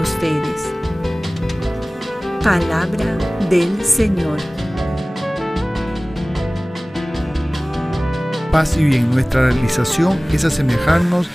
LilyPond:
<<
  \new Staff \with { instrumentName = "Grand piano" } { \time 4/4 \key d \dorian \tempo 4 = 152 r1 | <g' b' e''>2.~ <g' b' e''>8 <g' b' c'' e''>8 | <g' bes' cis'' e''>1 | <fis' a' cis'' e''>1 |
<a' b' e''>1 | <e' g' b' d''>1 | <g' a' d''>2. <g' a' d''>4 | }
  \new Staff \with { instrumentName = "Flugelhorn" } { \time 4/4 \key d \dorian a'2. r4 | r4 b'8 g'8 a'4 r4 | r1 | r4 cis''8 a'8 b'4 r4 |
r2. g'4 | b'4 a'8 r4. e'4 | a'4 g'8 r4. c''4 | }
  \new Staff \with { instrumentName = "Nylon-string guitar" } { \time 4/4 \key d \dorian << { <c' g' b'>4 r8 <c' g' b'>4 <c' g' b'>4 <c' g' b'>8~ | <c' g' b'>4 r8 <c' g' b'>4 <c' g' b'>4 <cis' g'>8~ | <cis' g'>4. <cis' g' bes'>4 <cis' g' bes'>4 <fis cis' e'>8~ | <fis cis' e'>4. <fis cis' e'>4 <fis cis' e'>4 <f b e'>8~ |
<f b e'>4. <f b e'>4 <f b e'>4 <e b d'>8~ | <e b d'>4. <e b d'>4 <e b d'>4 <dis a d'>8~ | <dis a d'>4. <ees a d'>4 <ees a d'>4 <d' a' c''>8 | } \\ { a2 e2 | a2 e2 | a2 e2 | d2 a,2 |
g,2 d2 | c2 g,2 | f,2 c2 | } >> }
  \new Staff \with { instrumentName = "Upright bass" } { \clef bass \time 4/4 \key d \dorian a,,8 r4. e,8 e,4 a,,8 | a,,8 r4. e,8 e,4 a,,8 | a,,8 r4. e,8 e,4 a,,8 | d,8 r4. a,,8 a,,4 d,8 |
g,,8 r4. d,8 d,4 g,8 | c,8 r4. g,8 g,4 c,8 | f,8 r4. c,8 c,4 f,8 | }
  \new DrumStaff \with { instrumentName = "Drums" } \drummode { \time 4/4 <bd ss sn>8 sn8 <ss sn>8 <bd sn>8 <bd sn>8 sn8 \tuplet 3/2 { sn8 toml8 tomfh8 } | <bd sn>8 sn8 <ss sn>8 <bd sn>8 <bd sn>8 <ss sn>8 sn8 <bd sn>8 | <bd ss sn>8 sn8 <ss sn>8 <bd sn>8 <bd sn>8 sn8 <ss sn>8 <bd sn>8 | <bd sn>8 sn8 <ss sn>8 <bd sn>8 <bd sn>8 <ss sn>8 sn8 <bd sn>8 |
<bd ss sn>8 sn8 <ss sn>8 <bd sn>8 <bd sn>8 sn8 <ss sn>8 <bd sn>8 | <bd sn>8 sn8 <ss sn>8 <bd sn>8 <bd sn>8 <ss sn>8 sn8 <bd sn>8 | <bd ss sn>8 sn8 <ss sn>8 <bd sn>8 <bd sn>8 sn8 <ss sn>8 <bd sn>8 | }
>>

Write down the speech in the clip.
ustedes. Palabra del Señor. Paz y bien, nuestra realización es asemejarnos